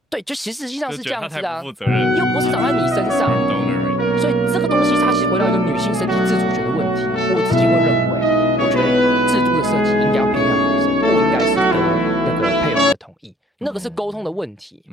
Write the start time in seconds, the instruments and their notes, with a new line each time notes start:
1.84 tuba B1, timpani B2, trombone section D#3 B3, french horn section F#4, trumpet section F#5
2.56 trombone section E3, french horn section E4, trumpet section E5
2.90 french horn section D#4, trumpet section D#5
3.09 french horn section C#4, trumpet section C#5
3.27 timpani B2, trombone section F#3 A#3
3.97 trombone section F#3 A#3, french horn section A#3, trumpet section A#4
4.68 trombone section F#3 A3, french horn section D4, trumpet section D5
5.38 trombone section F#3 A3, french horn section A3, trumpet section A4
5.73 french horn section A3, trumpet section A4
5.91 french horn section G#3, trumpet section G#4
6.07 trombone section F#3 A3, french horn section F#3, trumpet section F#4
6.76 trombone section F#3 A3, french horn section F#3, trumpet section F#4
7.15 french horn section A3, trumpet section A4
7.33 french horn section A3, trumpet section A4
7.50 tuba B1, timpani B2, trombone section E3 G#3, french horn section E4, trumpet section E5
8.21 french horn section D#4, trumpet section D#5
8.56 french horn section C#4, trumpet section C#5
8.74 french horn section B3, trumpet section B4
9.61 trombone section E3 G#3, french horn section G#3, trumpet section G#4
10.32 trombone section E3 A3, french horn section C#4, trumpet section C#5
11.02 trombone section E3 A3, french horn section A3, trumpet section A4
11.38 french horn section A3, trumpet section A4
11.54 french horn section F#3, trumpet section F#4
11.70 french horn section E3, trombone section E3 A3, trumpet section E4
12.39 french horn section E3, trombone section E3 A3, trumpet section E4
12.74 french horn section C#4, trumpet section C#5